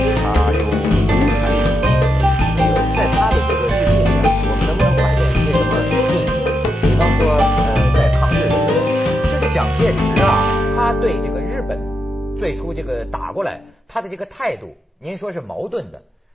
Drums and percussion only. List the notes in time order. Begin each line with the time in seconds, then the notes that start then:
0.16 cowbell, high conga, short guiro, maracas
0.34 cowbell, high bongo, short guiro, maracas
0.48 high bongo
0.52 cowbell, high conga, long guiro, claves, maracas
0.60 high bongo
0.72 low bongo, high conga, maracas
0.85 low bongo
0.90 cowbell, high conga, short guiro, maracas
0.97 low bongo
1.09 cowbell, high conga, short guiro, maracas
1.22 low bongo
1.28 cowbell, long guiro, claves, maracas
1.47 high conga, maracas
1.65 cowbell, high conga, short guiro, maracas
1.83 cowbell, high conga, low conga, short guiro, claves, maracas
2.02 cowbell, high conga, long guiro, maracas
2.21 high conga, maracas
2.39 cowbell, high conga, short guiro, claves, maracas
2.57 high conga, short guiro, maracas
2.76 cowbell, high conga, long guiro, maracas
2.94 high conga, claves, maracas
3.13 cowbell, high conga, short guiro, maracas
3.32 cowbell, high conga, short guiro, maracas
3.49 cowbell, high conga, long guiro, claves, maracas
3.69 high conga, maracas
3.87 cowbell, high conga, short guiro, maracas
4.05 cowbell, high conga, short guiro, maracas
4.23 cowbell, high conga, long guiro, claves, maracas
4.43 high conga, maracas
4.61 cowbell, high conga, short guiro, maracas
4.79 cowbell, high conga, low conga, short guiro, claves, maracas
4.97 cowbell, high conga, long guiro, maracas
5.17 high conga, maracas
5.35 cowbell, high conga, short guiro, claves, maracas
5.54 high conga, short guiro, maracas
5.72 cowbell, high conga, long guiro, maracas
5.91 high conga, claves, maracas
6.09 cowbell, high conga, short guiro, maracas
6.28 cowbell, high conga, short guiro, maracas
6.46 cowbell, high conga, long guiro, claves, maracas
6.65 high bongo, high conga, maracas
6.83 cowbell, high bongo, high conga, short guiro, maracas
7.02 cowbell, low bongo, short guiro, maracas
7.20 cowbell, long guiro, claves, maracas
7.39 high conga, maracas
7.57 cowbell, high conga, short guiro, maracas
7.76 cowbell, high conga, low conga, short guiro, claves, maracas
7.94 cowbell, high conga, low conga, long guiro, maracas
8.12 high conga, maracas
8.31 cowbell, high conga, short guiro, claves, maracas
8.49 high conga, short guiro, maracas
8.68 cowbell, high conga, long guiro, maracas
8.87 high conga, claves, maracas
9.04 cowbell, high conga, short guiro, maracas
9.24 cowbell, high conga, short guiro, maracas
9.42 cowbell, high conga, long guiro, claves, maracas
9.62 high conga, maracas
9.79 cowbell, high conga, short guiro, maracas
9.98 cowbell, high conga, short guiro, maracas
10.16 low bongo, low conga, long guiro, claves, maracas